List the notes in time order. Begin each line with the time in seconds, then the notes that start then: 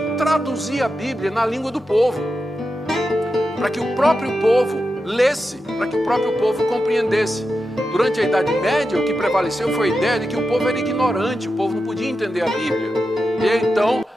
Already playing: D3 D4
0.07 G2
0.49 D3
0.76 D3
1.19 D3
1.47 D3
1.89 B4
2.16 D3 F4
2.58 B3
2.85 G2 F4 A4
3.10 F4 A4
3.34 F4 A4
3.55 D3 B3 G4
3.81 B3 G4
3.98 G3
4.04 B3 G4
4.26 D3 G4
4.97 F2
5.37 E2
5.65 D2 E4
5.93 A4
6.08 C4
6.16 B4
6.36 D3
6.59 A4
7.07 A2
7.49 A4
7.77 D3 C5
8.03 A4
8.21 D4 F#4
8.45 D2 C5
8.71 A4
8.95 D4
9.16 D3
9.21 C5
9.44 A4
9.60 F#4
9.67 D4
9.87 A2 C5
10.12 A4
10.36 D4
10.57 F#2 D4
10.98 G2
11.26 A2
11.69 A3
11.96 A3
12.41 G4
12.46 A4 C5
12.67 A2 A4 C5
12.95 A4 C5
13.16 F4 A4
13.38 A3 F4 A4
13.63 F4 A4
13.81 A3
13.86 E4 G4